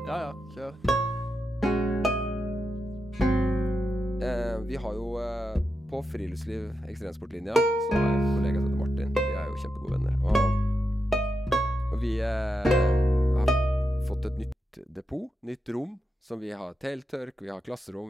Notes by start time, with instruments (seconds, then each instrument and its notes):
Already playing: upright bass D#2, hollow-body jazz guitar D#3 G#3 C#4 F#4 C5
0.84 upright bass A#1
0.88 hollow-body jazz guitar C#5
1.63 hollow-body jazz guitar G#3 C#4 F#4
2.05 hollow-body jazz guitar D#5
3.20 upright bass G#1, hollow-body jazz guitar F#3 C4
5.55 upright bass D#2
7.56 hollow-body jazz guitar A#4
7.91 upright bass C#2, hollow-body jazz guitar G#3
7.96 hollow-body jazz guitar F4
9.16 hollow-body jazz guitar C5
9.88 upright bass C2
10.29 upright bass G#1
10.35 hollow-body jazz guitar C#5
11.12 hollow-body jazz guitar D#5
11.47 upright bass B1
11.52 hollow-body jazz guitar C#5
12.65 upright bass C2, hollow-body jazz guitar A#3 D#4 F#4
12.71 hollow-body jazz guitar C5
13.48 hollow-body jazz guitar D#5